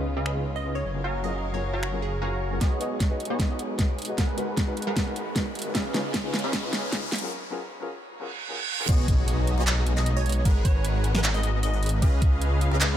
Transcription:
Already playing: C#2 C#3 B3 C#4 F4 G#4 B4 D#5 F5
0.17 C#4 G#4 B4 D#5 F5
0.26 finger snap
0.35 C#3 C#4 D#4 F4 B4
0.56 D#5
0.64 C#3 C#4 D#4 F4 B4
0.75 C#5
0.84 F#1 F#3 A#4 F5
0.94 F#3 C#4 F4 G#4 A#4
1.04 F#4 C#5 F5 G#5 A#5
1.23 F#3 C#4 F4 G#4 A#4 D#5
1.53 F#3 C#4 F4 G#4 A#4 C#5
1.73 F#4 C#5 F5 G#5 A#5
1.83 finger snap
1.92 F#3 C#4 F4 G#4 A#4
2.02 G#4
2.21 F#3 C#4 F4 F#4 G#4 A#4 C#5 F5 G#5 A#5
2.51 F#3 C#4 F4 G#4 A#4
2.61 B1 G#3 B3 D#4 F#4 G#4 C#5 D#5, kick, snare, closed hi-hat, riser
2.80 B3 F#4 G#4 C#5 D#5, closed hi-hat
3.00 kick, snare, closed hi-hat
3.09 B3 F#4 G#4 C#5 D#5
3.20 closed hi-hat
3.25 closed hi-hat
3.30 B1 B3 F#4 G#4 C#5 D#5
3.39 kick, snare, closed hi-hat
3.49 B3 F#4 G#4 C#5 D#5
3.59 closed hi-hat
3.78 B3 F#4 G#4 C#5 D#5, kick, snare, closed hi-hat
3.98 closed hi-hat
4.02 closed hi-hat
4.05 B3 F#4 G#4, closed hi-hat
4.09 C#5 D#5
4.18 G#1 G#3 B3 F#4 G#4 A#4 B4 F#5, kick, snare, closed hi-hat
4.37 G#3 D#4 F#4 A#4 B4, closed hi-hat
4.57 kick, snare, closed hi-hat
4.67 G#3 D#4 F#4 A#4 B4
4.77 closed hi-hat
4.82 closed hi-hat
4.87 G#1 G#3 G#4 A#4 B4 F#5
4.96 kick, snare, closed hi-hat
5.06 G#3 D#4 F#4 A#4 B4
5.16 closed hi-hat
5.35 G#3 D#4 F#4 A#4 B4, kick, snare, closed hi-hat
5.55 closed hi-hat
5.59 closed hi-hat
5.62 G#3 D#4 F#4, closed hi-hat
5.66 A#4 B4
5.75 C#2 C#3 B3 C#4 F4 G#4 B4 D#5 F5, kick, snare, closed hi-hat
5.93 C#3 C#4 D#4 F4 B4, snare, closed hi-hat
6.14 kick, snare, closed hi-hat
6.23 C#3 C#4 D#4 F4 B4
6.34 snare, closed hi-hat
6.39 closed hi-hat
6.44 C#2 C#4 G#4 B4 D#5 F5
6.53 kick, snare, closed hi-hat
6.63 C#3 C#4 D#4 F4 B4
6.73 snare, closed hi-hat
6.91 C#3 C#4 D#4 F4 B4, kick, snare, closed hi-hat
7.12 F#3 A#4, snare, closed hi-hat
7.16 closed hi-hat
7.18 F#3 C#4, closed hi-hat
7.22 F4 G#4 A#4
7.50 F#3 C#4 F4 G#4 A#4
7.80 F#3 C#4 F4 G#4 A#4
8.10 reverse cymbal
8.20 F#3 C#4 F4 G#4 A#4
8.48 F#3 C#4 F4 G#4 A#4
8.79 F#3 C#4 F4 G#4 A#4
8.88 B1 G#3 B3 D#4 F#4 G#4 C#5 D#5, kick, closed hi-hat, crash, impact
9.08 kick, closed hi-hat
9.28 closed hi-hat
9.47 closed hi-hat
9.58 B1 B3 F#4 G#4 C#5 D#5
9.67 clap, closed hi-hat
9.87 closed hi-hat
9.97 D#5, clap
10.06 closed hi-hat
10.17 C#5
10.26 closed hi-hat
10.29 closed hi-hat
10.32 closed hi-hat
10.45 G#1 G#3 B3 F#4 G#4 A#4 B4 F#5, kick, closed hi-hat
10.65 C#5, kick, closed hi-hat
10.85 closed hi-hat
11.04 closed hi-hat
11.15 G#1 G#3 G#4 A#4 B4 F#5, snare
11.24 clap, closed hi-hat
11.34 D#5
11.43 closed hi-hat
11.63 D#5, closed hi-hat
11.74 D#5
11.83 closed hi-hat
11.86 closed hi-hat
11.89 closed hi-hat
12.02 C#2 C#3 B3 C#4 G#4 B4 D#5 F5, kick, closed hi-hat
12.22 kick, closed hi-hat
12.42 closed hi-hat
12.61 closed hi-hat
12.71 C#2 C#4 G#4 B4 D#5 F5
12.81 clap, closed hi-hat

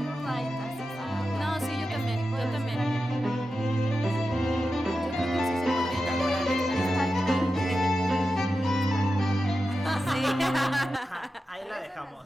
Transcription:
Already playing: D3 B3 D4 D5
0.23 C3 E4 E5
0.65 F4 F5
0.78 C4 G4 G5
1.05 G2 E4 E5
1.47 F4 F5
1.61 C4 G4 G5
1.87 A2 F4 F5
2.16 E4 E5
2.42 C4
2.69 B2 D4 D5
3.10 C4 C5
3.22 G#3 B3 B4
3.50 A2 C4 C5
3.91 D4 D5
4.03 G3 E4 E5
4.30 E2 C4 C5
4.72 D4 D5
4.85 G3 E4 E5
5.11 F2 F4 F5
5.38 A4 A5
5.66 C4 B4 B5
5.93 F2 C5 C6
6.19 D5 D6
6.46 C4 C5 C6
6.73 F#2 A4 A5
7.14 B4 B5
7.27 C4 C5 C6
7.54 F#2 A4 A5
8.09 C4
8.36 G2 C4 G4 G5
8.63 B4 B5
8.91 A4 A5
9.18 B3 G4 G5
9.46 F4 F5
9.74 D4 D5
10.03 C3 C4 C5
10.89 D4

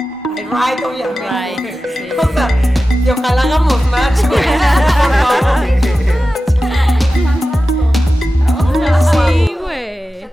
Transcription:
0.25 D#4
0.37 claves
0.52 B3
0.78 E4, claves
1.05 B4
1.16 claves
1.31 B3
1.58 B3, claves
1.84 B4
1.96 claves
2.11 B4
2.23 B1, kick, cabasa
2.37 B3, cabasa
2.49 B1, claves
2.63 B3, cabasa
2.76 kick, snare, cabasa
2.90 B3, cabasa, claves
3.17 B3, cabasa
3.29 kick, cabasa
3.44 D#4, cabasa
3.56 B1
3.70 B3, snare, cabasa
3.82 kick, cabasa
3.97 F#1 E4, cabasa, claves
4.09 B1
4.23 B3, cabasa
4.35 B1, kick, cabasa
4.50 D#4, cabasa
4.62 B1, claves
4.77 B3, cabasa
4.88 kick, snare, cabasa
5.03 E4, cabasa, claves
5.30 B4, cabasa
5.41 kick, cabasa
5.56 B3, cabasa
5.68 B1
5.83 B3, snare, cabasa
5.94 kick, cabasa
6.09 B4, cabasa
6.22 F#1
6.35 B4, cabasa
6.48 C#2, kick, cabasa
6.62 B3, cabasa
6.74 C#2, claves
6.88 B3, cabasa
7.01 kick, snare, cabasa
7.15 B3, cabasa, claves
7.42 B3, cabasa
7.53 kick, cabasa
7.68 D#4, cabasa
7.81 C#2
7.95 B3, snare, cabasa
8.07 kick, cabasa
8.21 G#1 E4, cabasa, claves
8.34 C#2
8.48 B3, cabasa
8.60 E2, kick, cabasa
8.74 D#4, cabasa
8.87 E2, claves
9.01 B3, cabasa
9.13 kick, snare, cabasa
9.27 E4, cabasa, claves

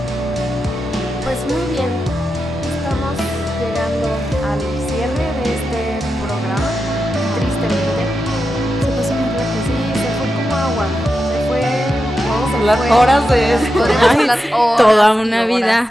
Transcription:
Already playing: B2 F#3 A3 D4 F#4 B4 D5
0.07 B1 A3 F#4, ride
0.36 B1 F#3 D4 F#4, ride
0.64 B1 A3 B4, kick, ride
0.93 B1 F#4, snare, ride
1.21 A3 D4 B4, ride
1.49 B1 F#3 D4 B4, ride
1.77 F#2 A3 F#4, ride
2.05 E1 E2 E3 D5, kick, ride
2.33 E1 G3 B3 E4, ride
2.62 E1 E3 D4 E4, ride
2.90 E1 G3 B3 B4, kick, ride
3.18 E1 E4 G4 E5, snare, ride
3.46 G3 D4 B4, ride
3.75 E1 E3 D4 D5, ride
4.04 C#2 B3 E4, ride
4.32 D2 D3 A3 C5, kick, ride
4.60 D2 D3 C4 F#4, ride
4.88 D2 A3 C4, ride
5.16 D2 A3 F#4, kick, ride
5.44 D2 C4 F#4, snare, ride
5.73 A3 C4 F#4, ride
6.01 D2 A3 C4, ride
6.29 A2 A3 C4 F#4, ride
6.57 A1 A2 E3 G3 C#4 E4, kick, crash
6.62 E5
6.88 E3 G3 A3 C#4 E4
7.01 G3 C#4 E4
7.13 G2 A2 E3 G3 G4 D5, crash
7.18 C#4 E4
7.26 G3 C#4 E4
7.42 A1 E3 G3 A3 C#4 E4, kick
7.57 G3 C#4 E4
7.69 G1 E3 G3 C#4 C#5, snare, crash
7.74 E4
7.84 G3 C#4 E4
7.97 A1 E3 G3 C#4 E4 G4, snare
8.12 G3 C#4 E4
8.25 A1 A2 E3 G3 C#4 E4 B4, crash
8.55 A1 E3 G3 A3 C#4 E4
8.69 G3 C#4 E4
8.82 A1 A2 E3 G3 C#4 E4 C#5, kick, crash
9.10 E3 G3 A3 C#4 E4 E5
9.24 G3 C#4 E4
9.37 A1 A2 E3 G3 C#4 E4 G4, crash
9.51 G3 C#4 E4
9.65 A1 E3 G3 A3 C#4 E4, kick
9.79 G3 C#4 E4
9.94 A1 E3 G3 C#4 E4, snare, crash
10.08 G3 C#4 E4
10.22 A2 E3 G3 C#4 E4 G4, snare
10.36 G3 C#4 E4
10.50 E2 A2 E3 G3 C#4 E4 E5, crash
10.78 E2 E3 G3 A3 C#4 E4
10.91 G3 C#4 E4
11.05 D2 D3 F#3 A3 D4 F#4 D5, kick, crash
11.33 D3 A3 B3 D4 F#4
11.48 A3 D4 F#4
11.61 C3 D3 A3 D4 F#4 A4 F#5, crash
11.76 A3 D4 F#4
11.89 D2 D3 A3 B3, kick
11.93 D4 F#4
12.04 A3 D4 F#4
12.17 C2 D3 A3 D4 B5, snare, crash
12.21 F#4
12.32 A3 D4 F#4
12.44 D2 D3 A3 D4 F#4 A4, snare
12.60 A3 D4 F#4
12.73 D2 D3 A3 D4 F#4 A5, crash
13.00 D2 D3 A3 B3
13.05 D4 F#4
13.17 A3 D4 F#4
13.29 D2 D3 F#3 A3 D4 F#4 F#5, kick, crash
13.58 D3 A3 B3 D4 F#4
13.73 A3 D4 F#4
13.85 D2 D3 A3 D4 F#4 A4 E5, crash
13.98 A3 D4 F#4
14.12 D3

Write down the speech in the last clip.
Pues muy bien. Estamos llegando al cierre de este programa. Ah. Tristemente. Se pasó muy rápido. Sí, se fue como agua. Se fue. Podemos se hablar fue. horas de esto. Podríamos Ay, hablar horas toda una horas vida.